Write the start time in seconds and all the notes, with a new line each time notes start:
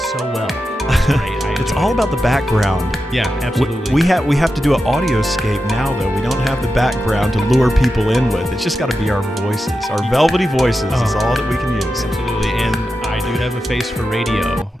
Already playing: A3 G4 A4 C5 D5
0.04 cabasa, low woodblock
0.19 E5, closed hi-hat
0.33 B3 C4 E4 G4 A4, cabasa
0.49 A4 D5, finger snap, kick, cabasa
0.65 cabasa
0.79 A1 A3 C4 E4 G4 A4 C5, closed hi-hat, low woodblock
0.96 cabasa
1.10 A1 B4, kick, cabasa
1.27 cabasa
1.40 B3 C4 E4 G4 A4, closed hi-hat
1.56 finger snap, cabasa
1.71 G4, kick, cabasa
1.88 cabasa
1.99 B3 C4 E4, closed hi-hat
2.04 G4
2.18 A1, cabasa
2.33 A4, kick, cabasa
2.48 cabasa, low woodblock
2.63 closed hi-hat
2.78 B3 C4 E4 G4 A4, cabasa
2.94 B4, finger snap, kick, cabasa
3.10 cabasa
3.22 A1 B3 C4 E4, closed hi-hat, low woodblock
3.26 G4 A4
3.41 cabasa
3.55 G4, kick, cabasa
3.72 cabasa
3.85 A1, closed hi-hat
4.00 B3 C4 E4 G4 B4, finger snap, cabasa
4.16 A4, kick, cabasa
4.29 A#3 D4 F4, cabasa
4.33 G4 A#4
4.47 G1 G3 A#3 F4 A5, closed hi-hat
4.62 G1, cabasa
4.77 A#4 C5, kick, cabasa
4.93 cabasa, low woodblock
5.08 closed hi-hat
5.22 A#3 D4 F4 G4 A5, cabasa
5.39 G4, finger snap, kick, cabasa
5.55 cabasa
5.68 G1 A#3 D4 F4 G4 A#4 A5, closed hi-hat, low woodblock
5.86 cabasa
6.00 G1 A4, kick, cabasa
6.16 cabasa
6.30 A#3 D4 F4 G4 A4 C5, closed hi-hat
6.47 finger snap, cabasa
6.61 A#4, kick, cabasa
6.78 cabasa
6.90 A#3 D4 F4, closed hi-hat
6.94 G4 C5
7.07 G1, cabasa
7.22 G4 A#4, kick, cabasa
7.39 cabasa, low woodblock
7.53 closed hi-hat
7.67 A#3 D4 F4 G4 A5, cabasa
7.83 A4, finger snap, kick, cabasa
8.01 cabasa
8.11 G1 A#3 D4 F4, closed hi-hat, low woodblock
8.16 G4 A5
8.31 cabasa
8.45 A#4, kick, cabasa
8.62 cabasa
8.76 closed hi-hat
8.90 G1 A#3 D4 F4 G4 A#4, finger snap, cabasa
9.06 G4 A4, kick, cabasa
9.21 A#3 D4 F4 G4 A#4, cabasa
9.37 A#4, closed hi-hat
9.53 cabasa
9.67 A3 G4 G5, kick, cabasa
9.83 cabasa, low woodblock
9.98 closed hi-hat
10.12 B3 C4 E4 G4 A4, cabasa
10.28 A4, finger snap, kick, cabasa
10.44 cabasa
10.57 A1 B3 C4 E4 G4 A4 E5, closed hi-hat, low woodblock
10.75 cabasa
10.90 A1 B4 D5, kick, cabasa
11.05 cabasa
11.19 B3 C4 E4 G4 A4, closed hi-hat
11.36 finger snap, cabasa
11.51 G4, kick, cabasa
11.67 cabasa
11.79 B3 C4 E4, closed hi-hat
11.83 G4 C5
11.97 A1, cabasa
12.07 C5
12.12 A4 B4, kick, cabasa
12.28 cabasa, low woodblock
12.43 closed hi-hat
12.57 B3 C4 E4 G4 A4, cabasa
12.73 B4, finger snap, kick, cabasa
12.90 cabasa
13.01 A1 B3 C4 E4, closed hi-hat, low woodblock
13.06 G4 A4
13.20 cabasa
13.34 G4, kick, cabasa
13.51 cabasa
13.65 A1, closed hi-hat
13.80 B3 C4 E4 G4 B4, finger snap, cabasa
13.95 A4 C5, kick, cabasa
14.09 A#3 D4 F4, cabasa
14.13 G4 A#4
14.26 G1 G3 A#3 F4 D5 A5, closed hi-hat
14.42 G1, cabasa
14.57 A#4 A5, kick, cabasa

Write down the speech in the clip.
so well. It great. I enjoyed it's all it. about the background. yeah, absolutely. we have we have to do an audioscape now though. We don't have the background to lure people in with. It's just got to be our voices. Our velvety voices is Oh. all that we can use. Absolutely, and I do have a face for radio,